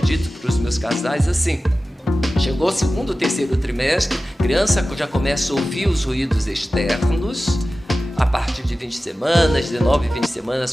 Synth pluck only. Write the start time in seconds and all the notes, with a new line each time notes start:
0.03 F3 A#3 D#4 F4
0.48 F3 A#3 D#4 F4
0.90 F3 A#3 D#4 F4
2.07 F3 A#3 D#4 F4
2.36 F#3 A#3 C#4 F#4
2.81 F#3 A#3 C#4 F#4
3.23 F#3 A#3 C#4 F#4
4.40 F#3 A#3 C#4 F#4
4.69 F3 G#3 C4 F4
5.14 F3 G#3 C4 F4
5.56 F3 G#3 C4 F4
6.73 F3 G#3 C4 F4
7.02 F3 A#3 C#4 F4
7.47 F3 A#3 C#4 F4
7.89 F3 A#3 C#4 F4
9.35 F3 A#3 D#4 F4
9.80 F3 A#3 D#4 F4
10.22 F3 A#3 D#4 F4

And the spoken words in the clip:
dito para os meus casais assim, chegou segundo, terceiro trimestre, criança já começa a ouvir os ruídos externos, a partir de 20 semanas, 19, 20 semanas,